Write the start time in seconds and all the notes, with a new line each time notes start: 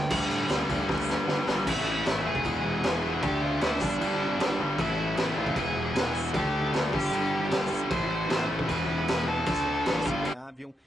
Already playing: G5
0.10 D2 G2 D3 G3, kick, crash
0.30 A2, crash
0.49 D2 G2 D3 G3, snare, crash
0.69 D2 G2 D3 G3, kick, crash
0.88 D2 G2 D3 G3, kick, snare
1.09 snare
1.28 G2 D3 G3, snare
1.47 G1 G2 D3 G3, snare
1.66 A1 A2 E3 A3 E4 E5, kick, crash
2.06 A1 A2 E3 A3, snare, crash
2.25 F1 A2 E3 A3 G#4 G#5
2.35 kick
2.44 E1 E2 B2 E3, kick, crash
2.64 E1
2.83 E1 E2 B2 E3, snare, crash
3.03 E2 B2 E3
3.22 D2 D3 A3 D4 G4 G5, kick, crash
3.42 F4 F5
3.61 D2 D3 A3 D4 E4 E5, snare, crash
3.81 G1 G2 D3 G3 D4 D5, kick
4.01 G1 G2 D3 G3, crash
4.39 G1 G2 D3 G3, snare, crash
4.60 G1 G2 D3 G3
4.78 A1 A2 E3 A3 E4 E5, kick, crash
5.16 A1 A2 E3 A3, snare, crash
5.35 A1 A2 E3 A3 F4 F5
5.47 kick
5.56 E1 E2 B2 E3 G#4 G#5, kick, crash
5.74 E1
5.93 E1 E2 B2 E3, snare, crash
6.15 E2 B2 E3
6.34 D2 D3 A3 D4 G4 G5, kick, crash
6.72 D2 D3 A3 D4, snare, crash
6.93 G1 G2 D3 G3 G4 G5, kick
7.12 G1 G2 D3 G3, crash
7.51 G1 G2 D3 G3, snare, crash
7.71 G1 G2 D3 G3
7.90 A1 A2 E3 A3 C5 C6, kick, crash
8.29 A1 A2 E3 A3, snare, crash
8.49 A1 A2 E3 A3
8.59 kick
8.67 E1 E2 B2 E3 B4 B5, kick, crash
8.88 E1
9.08 E1 E2 B2 E3, snare, crash
9.27 E2 B2 E3 A4 A5
9.46 D2 D3 A3 D4, kick, crash
9.86 A1 D3 A3 D4, snare, crash
10.05 G1 G2 D3 G3 F4 F5, kick
10.24 G1 G2 D3 G3 G4 G5, crash